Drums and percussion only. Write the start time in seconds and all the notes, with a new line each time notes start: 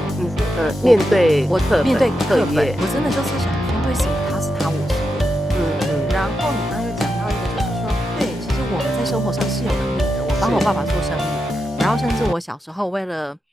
0.09 open hi-hat
0.38 kick, open hi-hat
0.70 open hi-hat
1.00 snare, open hi-hat
1.29 open hi-hat
1.59 kick, open hi-hat
1.89 open hi-hat
2.20 snare, open hi-hat
2.49 open hi-hat
2.80 snare
2.95 high tom
3.10 snare
3.26 snare
3.39 mid tom
3.54 mid tom
3.69 floor tom
3.84 floor tom
3.99 kick, open hi-hat
4.30 open hi-hat
4.60 snare, open hi-hat
4.90 kick, snare, open hi-hat
5.20 kick, open hi-hat
5.50 kick, open hi-hat
5.81 snare, open hi-hat
6.11 kick, open hi-hat
6.41 open hi-hat
6.71 open hi-hat
7.00 snare, open hi-hat
7.30 kick, open hi-hat
7.45 kick
7.60 kick, open hi-hat
7.90 kick, open hi-hat
8.20 snare, open hi-hat
8.50 kick, open hi-hat
8.81 open hi-hat
9.10 open hi-hat
9.40 snare, open hi-hat
9.70 kick, snare, open hi-hat
10.00 kick, open hi-hat
10.30 kick, open hi-hat
10.60 snare, open hi-hat
10.90 kick, open hi-hat
11.20 open hi-hat
11.50 open hi-hat
11.80 snare, open hi-hat
12.10 kick, snare, open hi-hat
12.25 kick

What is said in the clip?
你是呃面对我课面对课本，我真的就是想说，为什么他是他，我是我？嗯嗯。然后你刚刚又讲到一个，就是说，对，其实我们在生活上是有能力的。我帮我爸爸做生意，然后甚至我小时候为了